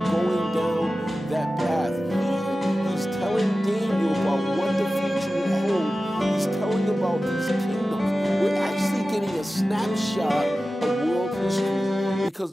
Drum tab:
HH |xxxxxxxx|xxxxxxxx|xxxxxxxx|xxxxxxxx|
SD |r---r-r-|--r--r--|r---r-r-|--r--r--|
BD |o--oo--o|o--oo--o|o--oo--o|o--oo--o|

HH |xxxxxxxx|xxxxxxxx|
SD |r---r-r-|--r--r--|
BD |o--oo--o|o--oo--o|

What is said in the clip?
going down that path. Here, He's telling Daniel about what the future will hold. He's telling about these kingdoms. We're actually getting a snapshot of world history because